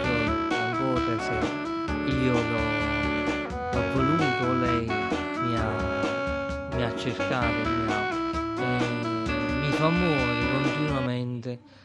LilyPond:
<<
  \new Staff \with { instrumentName = "Tenor saxophone" } { \time 4/4 \key d \major \tempo 4 = 130 d'8 e'8 fis'8 e'8 e'8 fis'8 d'8 e'8 | d'2.~ d'16. bes32 b8 | cis'8 e'8 fis'8 e'8 e'8 fis'8 d'8 e'8 | cis'2~ cis'8.~ cis'32 r8 r32 cis'8 |
d'8 e'8 fis'8 e'8 e'8 fis'8 d'8 e'8 | d'2.~ d'8 cis'8 | }
  \new Staff \with { instrumentName = "Grand piano" } { \time 4/4 \key d \major <e fis a d' a'>4~ <e fis a d' a'>16 r4 r16 <fis a d' ees' e'>4 r8 | <fis a d' gis' a'>4~ <fis a d' gis' a'>16 r4 r16 <fis a d' a'>4 r8 | <fis cis' e' a' ais'>4~ <fis cis' e' a' ais'>16 r4 r16 <fis cis' e' fis'>4 r8 | <fis cis' e' g' ais'>4~ <fis cis' e' g' ais'>16 r4 r16 <fis cis' e' ais'>4 r8 |
<fis b d' a' b'>4~ <fis b d' a' b'>16 r4 r16 <fis b d' b'>4 r8 | <fis b d' cis''>4~ <fis b d' cis''>16 r4 r16 <fis b cis' d' b'>4 r8 | }
  \new Staff \with { instrumentName = "Upright bass" } { \clef bass \time 4/4 \key d \major d,8 e,4 d,8 cis,8. d,16 cis,16 r16 b,,16 cis,16 | d,8 e,4 d,8 cis,8. d,16 cis,16 r16 fis,,16 e,,16 | fis,,8 g,,4 fis,,8 e,,8. fis,,16 e,,16 r16 fis,,16 e,,16 | fis,,8 g,,4 fis,,8 e,,8. fis,,16 e,,16 r16 g,,16 ais,,16 |
b,,8 cis,4 b,,8 a,,8. b,,16 a,,16 r16 g,,16 a,,16 | b,,8 cis,4 b,,8. r16 a,,16 b,,16 a,,16 r16 fis,,16 e,,16 | }
  \new DrumStaff \with { instrumentName = "Drums" } \drummode { \time 4/4 <hh bd>16 sn16 <hh bd>8 <hh sn>8 hh8 <hh bd>8 hh16 sn16 <hh sn>8 hh8 | <hh bd>8 <hh bd>8 <hh sn>8 <hh bd sn>8 <hh bd>8 <hh bd>16 sn16 <hh sn>8 <hh bd>8 | <hh bd>8 <hh bd>8 <hh sn>8 hh8 <hh bd>8 hh16 sn16 <hh sn>8 hh8 | <hh bd>8 <hh bd>8 <hh sn>8 <hh bd>8 <hh bd>8 <hh bd>8 sn16 sn16 sn16 sn16 |
<cymc bd>8 <hh bd>8 <hh sn>8 <hh sn>8 <hh bd>8 hh8 <hh sn>8 hh8 | <hh bd>16 sn16 <hh bd>8 <hh sn>8 <hh bd>8 <hh bd>8 <hh bd>8 <hh sn>8 <hh bd>8 | }
>>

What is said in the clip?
so ancora se io l'ho, l'ho voluto o lei mi ha, mi ha cercato e mi, ha, e mi fa muovere continuamente